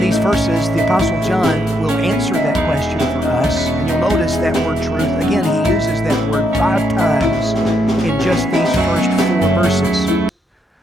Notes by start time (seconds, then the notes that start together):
Already playing: A1 A2 E3 B3 C#4 E4
0.11 D#4, closed hi-hat
0.33 A1 C#4, kick, closed hi-hat
0.53 E3, closed hi-hat
0.77 D#4 E4, closed hi-hat
0.99 A1 A2 E4, kick, closed hi-hat
1.22 G#4, snare, closed hi-hat
1.43 A1 E3 E4, snare, closed hi-hat
1.67 snare, closed hi-hat
1.89 C#4, closed hi-hat
2.11 E3 B3, closed hi-hat
2.33 D#4 E4, snare, closed hi-hat
2.55 E1 E2 E3 B3 D#4 G#4, kick, closed hi-hat
2.77 closed hi-hat
2.99 E3 C#4, snare, closed hi-hat
3.22 D#4, closed hi-hat
3.44 E1 A3 C#4, kick, snare, closed hi-hat
3.57 B3
3.66 B2, closed hi-hat
3.88 D#4, closed hi-hat
4.10 E1 E2 D#4 E4, kick, closed hi-hat
4.32 G#4, closed hi-hat
4.54 E1 E3, snare, closed hi-hat
4.76 snare, closed hi-hat
4.99 E2 C#4, closed hi-hat
5.21 F#2 B3, closed hi-hat
5.42 G#2 D#4, closed hi-hat
5.64 A1 A2 E4, kick, closed hi-hat
5.87 closed hi-hat
6.10 E3 C#4, snare, closed hi-hat
6.33 D#4, closed hi-hat
6.53 A1 C#4, kick, closed hi-hat
6.76 E3, closed hi-hat
6.98 D#4 E4, closed hi-hat
7.21 A1 A2 E4, kick, snare
7.32 snare
7.43 G#4
7.55 snare
7.65 A1 E4, snare
7.88 snare
7.98 snare
8.09 C#4
8.19 snare
8.30 E3 B3, snare
8.53 D#4 E4, snare
8.64 snare
8.74 F#1 F#2 F#3, kick, crash
8.78 A3 E4 G#4
8.96 F#3 B3, closed hi-hat
9.18 A3 E4, snare, closed hi-hat
9.41 F#1 A3 C#4, snare, closed hi-hat
9.63 F#1 F#3 G#4, closed hi-hat
9.84 D#2 E4, closed hi-hat
10.07 A3 E4, closed hi-hat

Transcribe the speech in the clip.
these verses, the Apostle John will answer that question for us. And you'll notice that word truth, again, he uses that word five times in just these first four verses.